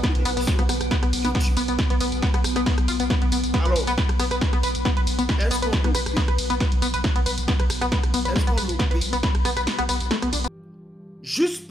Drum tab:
RD |xxxxxxxxxxxxxxxx|xxxxxxxxxxxxxxxx|xxxxxxxxxxxxxxxx|xxxxxxxxxxxxxxxx|
HH |xxoxxxoxxxoxxxox|xxoxxxoxoxoxxxox|xxoxxxoxxxoxxxox|xxoxxxoxoxoxxxox|
TB |x-xxx-xxx-xxx-xx|x-xxx-xxx-xxx-xx|x-xxx-xxx-xxx-xx|x-xxx-xxx-xxx-xx|
SD |o---orrror--o---|o---orrror--o---|o---orrror--o---|o---orrror--o---|
BD |o---o---o---o---|o---o---o---o---|o---o---o---o---|o---o---o---o---|

RD |xxxxxxxxxxxxxxxx|xxxxxxxxxxxxxxxx|
HH |xxoxxxoxxxoxxxox|xxoxxxoxoxoxxxox|
TB |x-xxx-xxx-xxx-xx|x-xxx-xxx-xxx-xx|
SD |o---orrror--o---|o---orrror--or--|
BD |o---o---o---o---|o---o-----------|